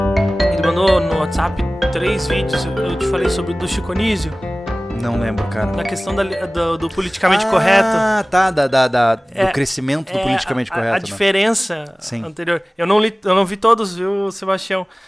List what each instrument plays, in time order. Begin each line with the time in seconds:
Already playing: kora G2 G3 G4 B4 E5
0.05 djembe bass
0.17 upright bass G2, balafon E5, djembe slap
0.28 djembe slap
0.40 upright bass F2, kora F3, balafon D5, djembe slap, djembe tone, djembe bass
0.52 djembe slap
0.64 kora A4, balafon C5
0.87 upright bass F2, kora B4, balafon D5, djembe tone, djembe bass
1.11 upright bass F2, kora A4, djembe slap
1.35 kora A4, djembe bass
1.47 djembe slap
1.59 upright bass C2, kora F3, djembe tone
1.82 upright bass C2, kora C4, balafon C5, djembe slap, djembe bass
2.00 balafon B4
2.06 kora A4, balafon A4, djembe tone
2.19 djembe slap
2.30 kora C3, balafon B4, djembe bass
2.42 djembe tone
2.53 upright bass C2, kora E4, balafon C5, djembe slap
2.66 djembe slap
2.77 kora C4, balafon A4
2.89 djembe slap, djembe tone
3.01 upright bass C2, balafon G4
3.18 balafon B4
3.24 upright bass F2, kora F3, balafon A4, djembe slap, djembe tone, djembe bass
3.37 djembe slap
3.48 kora A4
3.60 djembe slap
3.71 upright bass F2, kora B4, djembe tone, djembe bass
3.95 upright bass F2, kora A4, djembe slap
4.08 djembe tone
4.19 kora A4, djembe bass
4.32 djembe slap
4.42 upright bass C2, kora F3
4.66 upright bass G2, kora G4, djembe slap, djembe bass
4.90 kora E5, djembe tone
5.03 djembe slap
5.14 kora G2, djembe bass
5.26 djembe tone
5.37 upright bass G2, kora B4, djembe slap
5.50 djembe slap
5.61 kora G3, djembe bass
5.74 djembe slap, djembe tone
5.85 upright bass G2, balafon F5, djembe slap
6.08 upright bass F2, kora F3, djembe slap, djembe tone, djembe bass
6.21 djembe slap
6.32 kora A4, balafon D5
6.44 djembe slap
6.56 upright bass F2, kora C5, balafon C5, djembe tone, djembe bass
6.80 upright bass F2, kora A4, djembe slap
6.92 djembe tone
7.04 kora A4, djembe bass
7.16 djembe slap
7.27 upright bass C2, kora F3, djembe tone
7.51 upright bass C2, kora C4, balafon D5, djembe slap, djembe bass
7.74 kora A4, balafon C5, djembe tone
7.87 djembe slap
7.98 kora C3, balafon B4, djembe bass
8.21 upright bass C2, kora E4, balafon C5, djembe slap
8.34 djembe slap
8.45 kora C4, balafon A4, djembe bass
8.57 djembe slap, djembe tone
8.69 upright bass C2, balafon B4, djembe slap
8.92 upright bass F2, kora F3, balafon C5, djembe slap, djembe tone, djembe bass
9.05 djembe slap
9.16 kora A4, balafon B4
9.28 djembe slap
9.40 upright bass F2, balafon A4, kora B4, djembe tone, djembe bass
9.64 upright bass F2, kora A4, djembe slap
9.76 djembe slap, djembe tone
9.87 balafon A4, kora A4, djembe slap, djembe bass
10.00 djembe slap
10.10 upright bass C2, kora F3, balafon C5, djembe slap, djembe tone
10.34 upright bass G2, kora G4, balafon B4, djembe slap, djembe bass
10.47 djembe slap
10.59 kora E5, djembe tone
10.71 djembe slap
10.82 kora G2, djembe slap, djembe bass
10.95 djembe tone
11.06 upright bass G2, kora B4, djembe slap
11.30 kora G3, djembe bass
11.42 djembe slap, djembe tone
11.53 upright bass G2, djembe slap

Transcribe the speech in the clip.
Ele mandou no WhatsApp três vídeos. Eu te falei sobre do Chiconísio, Não lembro, cara. da questão da, do, do politicamente correto. Ah, tá, da, da, da- do É, crescimento do É, politicamente a, correto. A, né? diferença Sim. anterior. Eu não, li, eu não vi todos, viu, Sebastião?